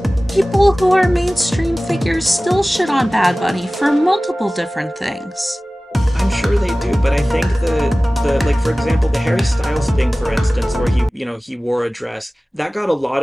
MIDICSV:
0, 0, Header, 1, 8, 480
1, 0, Start_track
1, 0, Key_signature, -5, "minor"
1, 0, Tempo, 491803
1, 46, Time_signature, 4, 2, 24, 8
1, 10822, End_track
2, 0, Start_track
2, 0, Title_t, "Analog synth pad"
2, 0, Program_c, 0, 89
2, 0, Note_on_c, 0, 58, 82
2, 0, Note_on_c, 0, 70, 74
2, 0, Note_on_c, 0, 73, 71
2, 0, Note_on_c, 0, 77, 91
2, 1927, Note_off_c, 0, 58, 0
2, 1927, Note_off_c, 0, 70, 0
2, 1927, Note_off_c, 0, 73, 0
2, 1965, Note_on_c, 0, 72, 75
2, 1966, Note_on_c, 0, 69, 86
2, 5766, Note_off_c, 0, 77, 0
2, 5767, Note_off_c, 0, 69, 0
2, 5767, Note_off_c, 0, 72, 0
2, 5804, Note_on_c, 0, 77, 93
2, 5805, Note_on_c, 0, 58, 83
2, 5805, Note_on_c, 0, 73, 78
2, 5806, Note_on_c, 0, 70, 76
2, 9607, Note_off_c, 0, 58, 0
2, 9607, Note_off_c, 0, 70, 0
2, 9607, Note_off_c, 0, 73, 0
2, 9607, Note_off_c, 0, 77, 0
2, 9644, Note_on_c, 0, 60, 86
2, 9644, Note_on_c, 0, 65, 80
2, 9644, Note_on_c, 0, 69, 93
2, 10822, Note_off_c, 0, 60, 0
2, 10822, Note_off_c, 0, 65, 0
2, 10822, Note_off_c, 0, 69, 0
2, 10822, End_track
3, 0, Start_track
3, 0, Title_t, "Synth arpeggio sound"
3, 0, Program_c, 1, 84
3, 168, Note_on_c, 1, 58, 76
3, 247, Note_off_c, 1, 58, 0
3, 287, Note_on_c, 1, 58, 74
3, 368, Note_off_c, 1, 58, 0
3, 527, Note_on_c, 1, 58, 83
3, 608, Note_off_c, 1, 58, 0
3, 649, Note_on_c, 1, 58, 76
3, 728, Note_off_c, 1, 58, 0
3, 888, Note_on_c, 1, 58, 73
3, 967, Note_off_c, 1, 58, 0
3, 1006, Note_on_c, 1, 58, 83
3, 1088, Note_off_c, 1, 58, 0
3, 1246, Note_on_c, 1, 58, 75
3, 1328, Note_off_c, 1, 58, 0
3, 1368, Note_on_c, 1, 58, 73
3, 1447, Note_off_c, 1, 58, 0
3, 1607, Note_on_c, 1, 58, 76
3, 1687, Note_off_c, 1, 58, 0
3, 1725, Note_on_c, 1, 58, 74
3, 1808, Note_off_c, 1, 58, 0
3, 1966, Note_on_c, 1, 57, 76
3, 2048, Note_off_c, 1, 57, 0
3, 2088, Note_on_c, 1, 57, 73
3, 2168, Note_off_c, 1, 57, 0
3, 2327, Note_on_c, 1, 57, 70
3, 2407, Note_off_c, 1, 57, 0
3, 2446, Note_on_c, 1, 57, 78
3, 2528, Note_off_c, 1, 57, 0
3, 2686, Note_on_c, 1, 57, 70
3, 2768, Note_off_c, 1, 57, 0
3, 2808, Note_on_c, 1, 57, 71
3, 2887, Note_off_c, 1, 57, 0
3, 2926, Note_on_c, 1, 57, 78
3, 3008, Note_off_c, 1, 57, 0
3, 3047, Note_on_c, 1, 57, 76
3, 3127, Note_off_c, 1, 57, 0
3, 3287, Note_on_c, 1, 57, 70
3, 3367, Note_off_c, 1, 57, 0
3, 3406, Note_on_c, 1, 57, 82
3, 3488, Note_off_c, 1, 57, 0
3, 3646, Note_on_c, 1, 57, 71
3, 3728, Note_off_c, 1, 57, 0
3, 3769, Note_on_c, 1, 57, 78
3, 3848, Note_off_c, 1, 57, 0
3, 5806, Note_on_c, 1, 58, 83
3, 5806, Note_on_c, 1, 70, 57
3, 5888, Note_off_c, 1, 58, 0
3, 5888, Note_off_c, 1, 70, 0
3, 6046, Note_on_c, 1, 70, 52
3, 6047, Note_on_c, 1, 58, 76
3, 6128, Note_off_c, 1, 58, 0
3, 6128, Note_off_c, 1, 70, 0
3, 6169, Note_on_c, 1, 58, 77
3, 6169, Note_on_c, 1, 70, 53
3, 6248, Note_off_c, 1, 58, 0
3, 6248, Note_off_c, 1, 70, 0
3, 6409, Note_on_c, 1, 58, 79
3, 6409, Note_on_c, 1, 70, 56
3, 6488, Note_off_c, 1, 58, 0
3, 6488, Note_off_c, 1, 70, 0
3, 6527, Note_on_c, 1, 58, 78
3, 6527, Note_on_c, 1, 70, 55
3, 6608, Note_off_c, 1, 58, 0
3, 6608, Note_off_c, 1, 70, 0
3, 6766, Note_on_c, 1, 58, 84
3, 6766, Note_on_c, 1, 70, 58
3, 6848, Note_off_c, 1, 58, 0
3, 6848, Note_off_c, 1, 70, 0
3, 6888, Note_on_c, 1, 58, 79
3, 6888, Note_on_c, 1, 70, 56
3, 6967, Note_off_c, 1, 58, 0
3, 6968, Note_off_c, 1, 70, 0
3, 7128, Note_on_c, 1, 58, 75
3, 7128, Note_on_c, 1, 70, 51
3, 7207, Note_off_c, 1, 58, 0
3, 7208, Note_off_c, 1, 70, 0
3, 7246, Note_on_c, 1, 58, 84
3, 7246, Note_on_c, 1, 70, 60
3, 7328, Note_off_c, 1, 58, 0
3, 7328, Note_off_c, 1, 70, 0
3, 7486, Note_on_c, 1, 58, 77
3, 7486, Note_on_c, 1, 70, 55
3, 7568, Note_off_c, 1, 58, 0
3, 7568, Note_off_c, 1, 70, 0
3, 7608, Note_on_c, 1, 58, 80
3, 7608, Note_on_c, 1, 70, 55
3, 7687, Note_off_c, 1, 70, 0
3, 7688, Note_off_c, 1, 58, 0
3, 7847, Note_on_c, 1, 58, 78
3, 7848, Note_on_c, 1, 70, 56
3, 7927, Note_off_c, 1, 58, 0
3, 7927, Note_off_c, 1, 70, 0
3, 7966, Note_on_c, 1, 58, 78
3, 7966, Note_on_c, 1, 70, 51
3, 8048, Note_off_c, 1, 58, 0
3, 8048, Note_off_c, 1, 70, 0
3, 8205, Note_on_c, 1, 70, 61
3, 8206, Note_on_c, 1, 58, 88
3, 8288, Note_off_c, 1, 58, 0
3, 8288, Note_off_c, 1, 70, 0
3, 8326, Note_on_c, 1, 58, 79
3, 8327, Note_on_c, 1, 70, 55
3, 8407, Note_off_c, 1, 58, 0
3, 8407, Note_off_c, 1, 70, 0
3, 8567, Note_on_c, 1, 58, 78
3, 8568, Note_on_c, 1, 70, 53
3, 8647, Note_off_c, 1, 58, 0
3, 8647, Note_off_c, 1, 70, 0
3, 8686, Note_on_c, 1, 58, 84
3, 8686, Note_on_c, 1, 70, 61
3, 8768, Note_off_c, 1, 58, 0
3, 8768, Note_off_c, 1, 70, 0
3, 8925, Note_on_c, 1, 58, 77
3, 8925, Note_on_c, 1, 70, 53
3, 9007, Note_off_c, 1, 58, 0
3, 9008, Note_off_c, 1, 70, 0
3, 9048, Note_on_c, 1, 58, 75
3, 9048, Note_on_c, 1, 70, 52
3, 9127, Note_off_c, 1, 58, 0
3, 9127, Note_off_c, 1, 70, 0
3, 9289, Note_on_c, 1, 58, 79
3, 9289, Note_on_c, 1, 70, 53
3, 9368, Note_off_c, 1, 58, 0
3, 9368, Note_off_c, 1, 70, 0
3, 9407, Note_on_c, 1, 58, 78
3, 9407, Note_on_c, 1, 70, 55
3, 9488, Note_off_c, 1, 58, 0
3, 9488, Note_off_c, 1, 70, 0
3, 9646, Note_on_c, 1, 57, 86
3, 9646, Note_on_c, 1, 69, 60
3, 9728, Note_off_c, 1, 57, 0
3, 9728, Note_off_c, 1, 69, 0
3, 9768, Note_on_c, 1, 57, 78
3, 9768, Note_on_c, 1, 69, 55
3, 9847, Note_off_c, 1, 57, 0
3, 9847, Note_off_c, 1, 69, 0
3, 10009, Note_on_c, 1, 57, 75
3, 10009, Note_on_c, 1, 69, 52
3, 10088, Note_off_c, 1, 57, 0
3, 10088, Note_off_c, 1, 69, 0
3, 10126, Note_on_c, 1, 57, 86
3, 10126, Note_on_c, 1, 69, 60
3, 10208, Note_off_c, 1, 57, 0
3, 10208, Note_off_c, 1, 69, 0
3, 10367, Note_on_c, 1, 57, 75
3, 10367, Note_on_c, 1, 69, 55
3, 10448, Note_off_c, 1, 57, 0
3, 10449, Note_off_c, 1, 69, 0
3, 10489, Note_on_c, 1, 57, 79
3, 10489, Note_on_c, 1, 69, 53
3, 10568, Note_off_c, 1, 57, 0
3, 10568, Note_off_c, 1, 69, 0
3, 10728, Note_on_c, 1, 57, 80
3, 10729, Note_on_c, 1, 69, 56
3, 10808, Note_off_c, 1, 57, 0
3, 10808, Note_off_c, 1, 69, 0
3, 10822, End_track
4, 0, Start_track
4, 0, Title_t, "Synth drone"
4, 0, Program_c, 2, 95
4, 0, Note_on_c, 2, 46, 76
4, 0, Note_on_c, 2, 53, 76
4, 3886, Note_off_c, 2, 46, 0
4, 3886, Note_off_c, 2, 53, 0
4, 10822, End_track
5, 0, Start_track
5, 0, Title_t, "Analog synth bass"
5, 0, Program_c, 3, 38
5, 285, Note_on_c, 3, 34, 90
5, 388, Note_off_c, 3, 34, 0
5, 407, Note_on_c, 3, 34, 83
5, 506, Note_off_c, 3, 34, 0
5, 766, Note_on_c, 3, 46, 92
5, 868, Note_off_c, 3, 46, 0
5, 887, Note_on_c, 3, 37, 84
5, 987, Note_off_c, 3, 37, 0
5, 1245, Note_on_c, 3, 46, 93
5, 1348, Note_off_c, 3, 46, 0
5, 1367, Note_on_c, 3, 46, 79
5, 1467, Note_off_c, 3, 46, 0
5, 1726, Note_on_c, 3, 34, 98
5, 1828, Note_off_c, 3, 34, 0
5, 1848, Note_on_c, 3, 34, 82
5, 1947, Note_off_c, 3, 34, 0
5, 2205, Note_on_c, 3, 29, 91
5, 2308, Note_off_c, 3, 29, 0
5, 2327, Note_on_c, 3, 29, 83
5, 2426, Note_off_c, 3, 29, 0
5, 2685, Note_on_c, 3, 29, 94
5, 2788, Note_off_c, 3, 29, 0
5, 2807, Note_on_c, 3, 29, 84
5, 2906, Note_off_c, 3, 29, 0
5, 3165, Note_on_c, 3, 29, 94
5, 3268, Note_off_c, 3, 29, 0
5, 3287, Note_on_c, 3, 29, 79
5, 3387, Note_off_c, 3, 29, 0
5, 3646, Note_on_c, 3, 29, 97
5, 3748, Note_off_c, 3, 29, 0
5, 3767, Note_on_c, 3, 29, 86
5, 3866, Note_off_c, 3, 29, 0
5, 6045, Note_on_c, 3, 34, 94
5, 6148, Note_off_c, 3, 34, 0
5, 6167, Note_on_c, 3, 34, 85
5, 6267, Note_off_c, 3, 34, 0
5, 6525, Note_on_c, 3, 34, 92
5, 6628, Note_off_c, 3, 34, 0
5, 6647, Note_on_c, 3, 34, 84
5, 6747, Note_off_c, 3, 34, 0
5, 7005, Note_on_c, 3, 34, 97
5, 7108, Note_off_c, 3, 34, 0
5, 7127, Note_on_c, 3, 34, 80
5, 7226, Note_off_c, 3, 34, 0
5, 7486, Note_on_c, 3, 34, 94
5, 7588, Note_off_c, 3, 34, 0
5, 7607, Note_on_c, 3, 34, 86
5, 7707, Note_off_c, 3, 34, 0
5, 7965, Note_on_c, 3, 34, 94
5, 8068, Note_off_c, 3, 34, 0
5, 8087, Note_on_c, 3, 34, 82
5, 8187, Note_off_c, 3, 34, 0
5, 8445, Note_on_c, 3, 46, 97
5, 8548, Note_off_c, 3, 46, 0
5, 8568, Note_on_c, 3, 37, 86
5, 8667, Note_off_c, 3, 37, 0
5, 8926, Note_on_c, 3, 46, 98
5, 9028, Note_off_c, 3, 46, 0
5, 9048, Note_on_c, 3, 46, 81
5, 9147, Note_off_c, 3, 46, 0
5, 9405, Note_on_c, 3, 34, 97
5, 9508, Note_off_c, 3, 34, 0
5, 9528, Note_on_c, 3, 34, 85
5, 9627, Note_off_c, 3, 34, 0
5, 9885, Note_on_c, 3, 29, 94
5, 9988, Note_off_c, 3, 29, 0
5, 10008, Note_on_c, 3, 29, 84
5, 10107, Note_off_c, 3, 29, 0
5, 10366, Note_on_c, 3, 29, 96
5, 10468, Note_off_c, 3, 29, 0
5, 10488, Note_on_c, 3, 29, 88
5, 10587, Note_off_c, 3, 29, 0
5, 10822, End_track
6, 0, Start_track
6, 0, Title_t, "Impact"
6, 0, Program_c, 4, 103
6, 5805, Note_on_c, 4, 60, 78
6, 7726, Note_off_c, 4, 60, 0
6, 10822, End_track
7, 0, Start_track
7, 0, Title_t, "Riser"
7, 0, Program_c, 5, 103
7, 0, Note_on_c, 5, 60, 81
7, 3885, Note_off_c, 5, 60, 0
7, 10822, End_track
8, 0, Start_track
8, 0, Title_t, "Drums"
8, 45, Note_on_c, 9, 36, 116
8, 45, Note_on_c, 9, 37, 52
8, 45, Note_on_c, 9, 42, 79
8, 143, Note_off_c, 9, 36, 0
8, 143, Note_off_c, 9, 37, 0
8, 143, Note_off_c, 9, 42, 0
8, 168, Note_on_c, 9, 42, 42
8, 265, Note_off_c, 9, 42, 0
8, 285, Note_on_c, 9, 46, 106
8, 383, Note_off_c, 9, 46, 0
8, 407, Note_on_c, 9, 37, 50
8, 407, Note_on_c, 9, 42, 44
8, 505, Note_off_c, 9, 37, 0
8, 505, Note_off_c, 9, 42, 0
8, 525, Note_on_c, 9, 36, 118
8, 525, Note_on_c, 9, 42, 78
8, 623, Note_off_c, 9, 36, 0
8, 623, Note_off_c, 9, 42, 0
8, 647, Note_on_c, 9, 42, 45
8, 744, Note_off_c, 9, 42, 0
8, 765, Note_on_c, 9, 37, 50
8, 765, Note_on_c, 9, 46, 105
8, 863, Note_off_c, 9, 37, 0
8, 863, Note_off_c, 9, 46, 0
8, 887, Note_on_c, 9, 42, 43
8, 985, Note_off_c, 9, 42, 0
8, 1006, Note_on_c, 9, 36, 122
8, 1006, Note_on_c, 9, 42, 78
8, 1103, Note_off_c, 9, 36, 0
8, 1103, Note_off_c, 9, 42, 0
8, 1127, Note_on_c, 9, 37, 51
8, 1127, Note_on_c, 9, 42, 43
8, 1225, Note_off_c, 9, 37, 0
8, 1225, Note_off_c, 9, 42, 0
8, 1245, Note_on_c, 9, 46, 103
8, 1343, Note_off_c, 9, 46, 0
8, 1368, Note_on_c, 9, 42, 44
8, 1465, Note_off_c, 9, 42, 0
8, 1486, Note_on_c, 9, 36, 112
8, 1486, Note_on_c, 9, 37, 51
8, 1486, Note_on_c, 9, 42, 78
8, 1583, Note_off_c, 9, 36, 0
8, 1584, Note_off_c, 9, 37, 0
8, 1584, Note_off_c, 9, 42, 0
8, 1608, Note_on_c, 9, 42, 44
8, 1706, Note_off_c, 9, 42, 0
8, 1726, Note_on_c, 9, 46, 106
8, 1824, Note_off_c, 9, 46, 0
8, 1848, Note_on_c, 9, 37, 50
8, 1848, Note_on_c, 9, 42, 44
8, 1848, Note_on_c, 9, 45, 73
8, 1946, Note_off_c, 9, 37, 0
8, 1946, Note_off_c, 9, 42, 0
8, 1946, Note_off_c, 9, 45, 0
8, 1965, Note_on_c, 9, 42, 75
8, 1966, Note_on_c, 9, 36, 99
8, 2063, Note_off_c, 9, 42, 0
8, 2064, Note_off_c, 9, 36, 0
8, 2087, Note_on_c, 9, 42, 42
8, 2185, Note_off_c, 9, 42, 0
8, 2206, Note_on_c, 9, 46, 105
8, 2303, Note_off_c, 9, 46, 0
8, 2328, Note_on_c, 9, 42, 44
8, 2426, Note_off_c, 9, 42, 0
8, 2446, Note_on_c, 9, 36, 107
8, 2446, Note_on_c, 9, 42, 77
8, 2543, Note_off_c, 9, 42, 0
8, 2544, Note_off_c, 9, 36, 0
8, 2568, Note_on_c, 9, 42, 41
8, 2666, Note_off_c, 9, 42, 0
8, 2686, Note_on_c, 9, 46, 108
8, 2784, Note_off_c, 9, 46, 0
8, 2808, Note_on_c, 9, 42, 44
8, 2906, Note_off_c, 9, 42, 0
8, 2926, Note_on_c, 9, 36, 104
8, 2927, Note_on_c, 9, 42, 76
8, 3024, Note_off_c, 9, 36, 0
8, 3024, Note_off_c, 9, 42, 0
8, 3049, Note_on_c, 9, 42, 42
8, 3146, Note_off_c, 9, 42, 0
8, 3167, Note_on_c, 9, 45, 76
8, 3167, Note_on_c, 9, 46, 106
8, 3264, Note_off_c, 9, 45, 0
8, 3264, Note_off_c, 9, 46, 0
8, 3288, Note_on_c, 9, 42, 44
8, 3386, Note_off_c, 9, 42, 0
8, 3405, Note_on_c, 9, 42, 75
8, 3406, Note_on_c, 9, 36, 101
8, 3503, Note_off_c, 9, 42, 0
8, 3504, Note_off_c, 9, 36, 0
8, 3528, Note_on_c, 9, 42, 43
8, 3625, Note_off_c, 9, 42, 0
8, 3646, Note_on_c, 9, 46, 109
8, 3743, Note_off_c, 9, 46, 0
8, 3767, Note_on_c, 9, 42, 41
8, 3865, Note_off_c, 9, 42, 0
8, 5805, Note_on_c, 9, 42, 80
8, 5805, Note_on_c, 9, 49, 106
8, 5806, Note_on_c, 9, 36, 113
8, 5903, Note_off_c, 9, 42, 0
8, 5903, Note_off_c, 9, 49, 0
8, 5904, Note_off_c, 9, 36, 0
8, 5927, Note_on_c, 9, 37, 51
8, 5927, Note_on_c, 9, 42, 45
8, 6025, Note_off_c, 9, 37, 0
8, 6025, Note_off_c, 9, 42, 0
8, 6045, Note_on_c, 9, 46, 108
8, 6142, Note_off_c, 9, 46, 0
8, 6167, Note_on_c, 9, 42, 44
8, 6265, Note_off_c, 9, 42, 0
8, 6286, Note_on_c, 9, 26, 127
8, 6286, Note_on_c, 9, 36, 125
8, 6286, Note_on_c, 9, 37, 53
8, 6286, Note_on_c, 9, 42, 85
8, 6383, Note_off_c, 9, 26, 0
8, 6383, Note_off_c, 9, 37, 0
8, 6383, Note_off_c, 9, 42, 0
8, 6384, Note_off_c, 9, 36, 0
8, 6407, Note_on_c, 9, 42, 48
8, 6505, Note_off_c, 9, 42, 0
8, 6526, Note_on_c, 9, 46, 108
8, 6623, Note_off_c, 9, 46, 0
8, 6648, Note_on_c, 9, 37, 49
8, 6648, Note_on_c, 9, 42, 45
8, 6746, Note_off_c, 9, 37, 0
8, 6746, Note_off_c, 9, 42, 0
8, 6766, Note_on_c, 9, 36, 122
8, 6766, Note_on_c, 9, 42, 83
8, 6863, Note_off_c, 9, 36, 0
8, 6864, Note_off_c, 9, 42, 0
8, 6888, Note_on_c, 9, 42, 46
8, 6986, Note_off_c, 9, 42, 0
8, 7006, Note_on_c, 9, 37, 49
8, 7006, Note_on_c, 9, 45, 77
8, 7006, Note_on_c, 9, 46, 105
8, 7103, Note_off_c, 9, 37, 0
8, 7103, Note_off_c, 9, 45, 0
8, 7103, Note_off_c, 9, 46, 0
8, 7128, Note_on_c, 9, 42, 48
8, 7225, Note_off_c, 9, 42, 0
8, 7246, Note_on_c, 9, 26, 123
8, 7246, Note_on_c, 9, 36, 119
8, 7246, Note_on_c, 9, 42, 80
8, 7343, Note_off_c, 9, 36, 0
8, 7344, Note_off_c, 9, 26, 0
8, 7344, Note_off_c, 9, 42, 0
8, 7367, Note_on_c, 9, 37, 50
8, 7367, Note_on_c, 9, 42, 48
8, 7465, Note_off_c, 9, 37, 0
8, 7465, Note_off_c, 9, 42, 0
8, 7485, Note_on_c, 9, 46, 110
8, 7583, Note_off_c, 9, 46, 0
8, 7608, Note_on_c, 9, 42, 46
8, 7705, Note_off_c, 9, 42, 0
8, 7725, Note_on_c, 9, 37, 53
8, 7725, Note_on_c, 9, 42, 81
8, 7726, Note_on_c, 9, 36, 119
8, 7823, Note_off_c, 9, 36, 0
8, 7823, Note_off_c, 9, 37, 0
8, 7823, Note_off_c, 9, 42, 0
8, 7847, Note_on_c, 9, 42, 44
8, 7945, Note_off_c, 9, 42, 0
8, 7965, Note_on_c, 9, 46, 108
8, 8063, Note_off_c, 9, 46, 0
8, 8086, Note_on_c, 9, 37, 53
8, 8086, Note_on_c, 9, 42, 44
8, 8184, Note_off_c, 9, 37, 0
8, 8184, Note_off_c, 9, 42, 0
8, 8204, Note_on_c, 9, 26, 127
8, 8204, Note_on_c, 9, 42, 82
8, 8206, Note_on_c, 9, 36, 127
8, 8302, Note_off_c, 9, 26, 0
8, 8302, Note_off_c, 9, 42, 0
8, 8303, Note_off_c, 9, 36, 0
8, 8327, Note_on_c, 9, 42, 48
8, 8424, Note_off_c, 9, 42, 0
8, 8445, Note_on_c, 9, 37, 54
8, 8445, Note_on_c, 9, 46, 111
8, 8542, Note_off_c, 9, 37, 0
8, 8542, Note_off_c, 9, 46, 0
8, 8567, Note_on_c, 9, 42, 47
8, 8665, Note_off_c, 9, 42, 0
8, 8685, Note_on_c, 9, 42, 80
8, 8686, Note_on_c, 9, 36, 126
8, 8783, Note_off_c, 9, 36, 0
8, 8783, Note_off_c, 9, 42, 0
8, 8807, Note_on_c, 9, 37, 50
8, 8807, Note_on_c, 9, 42, 45
8, 8905, Note_off_c, 9, 37, 0
8, 8905, Note_off_c, 9, 42, 0
8, 8925, Note_on_c, 9, 46, 113
8, 9023, Note_off_c, 9, 46, 0
8, 9048, Note_on_c, 9, 42, 47
8, 9146, Note_off_c, 9, 42, 0
8, 9166, Note_on_c, 9, 26, 124
8, 9166, Note_on_c, 9, 36, 121
8, 9166, Note_on_c, 9, 37, 51
8, 9166, Note_on_c, 9, 42, 82
8, 9263, Note_off_c, 9, 36, 0
8, 9264, Note_off_c, 9, 26, 0
8, 9264, Note_off_c, 9, 37, 0
8, 9264, Note_off_c, 9, 42, 0
8, 9287, Note_on_c, 9, 42, 46
8, 9385, Note_off_c, 9, 42, 0
8, 9405, Note_on_c, 9, 46, 113
8, 9503, Note_off_c, 9, 46, 0
8, 9527, Note_on_c, 9, 37, 53
8, 9527, Note_on_c, 9, 42, 44
8, 9527, Note_on_c, 9, 45, 74
8, 9625, Note_off_c, 9, 37, 0
8, 9625, Note_off_c, 9, 42, 0
8, 9625, Note_off_c, 9, 45, 0
8, 9645, Note_on_c, 9, 42, 79
8, 9646, Note_on_c, 9, 36, 118
8, 9743, Note_off_c, 9, 36, 0
8, 9743, Note_off_c, 9, 42, 0
8, 9767, Note_on_c, 9, 42, 43
8, 9864, Note_off_c, 9, 42, 0
8, 9885, Note_on_c, 9, 37, 55
8, 9885, Note_on_c, 9, 46, 116
8, 9983, Note_off_c, 9, 37, 0
8, 9983, Note_off_c, 9, 46, 0
8, 10007, Note_on_c, 9, 42, 43
8, 10104, Note_off_c, 9, 42, 0
8, 10125, Note_on_c, 9, 26, 126
8, 10125, Note_on_c, 9, 42, 79
8, 10126, Note_on_c, 9, 36, 127
8, 10222, Note_off_c, 9, 26, 0
8, 10222, Note_off_c, 9, 42, 0
8, 10224, Note_off_c, 9, 36, 0
8, 10247, Note_on_c, 9, 37, 55
8, 10247, Note_on_c, 9, 42, 44
8, 10344, Note_off_c, 9, 37, 0
8, 10344, Note_off_c, 9, 42, 0
8, 10365, Note_on_c, 9, 46, 108
8, 10463, Note_off_c, 9, 46, 0
8, 10487, Note_on_c, 9, 42, 44
8, 10585, Note_off_c, 9, 42, 0
8, 10605, Note_on_c, 9, 37, 56
8, 10605, Note_on_c, 9, 42, 77
8, 10606, Note_on_c, 9, 36, 127
8, 10703, Note_off_c, 9, 37, 0
8, 10703, Note_off_c, 9, 42, 0
8, 10704, Note_off_c, 9, 36, 0
8, 10727, Note_on_c, 9, 42, 43
8, 10822, Note_off_c, 9, 42, 0
8, 10822, End_track
0, 0, End_of_file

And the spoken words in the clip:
People who are mainstream figures still shit on Bad Bunny for multiple different things. I'm sure they do, but I think the the like for example, the Harry Styles thing, for instance, where he you know he wore a dress, that got a lot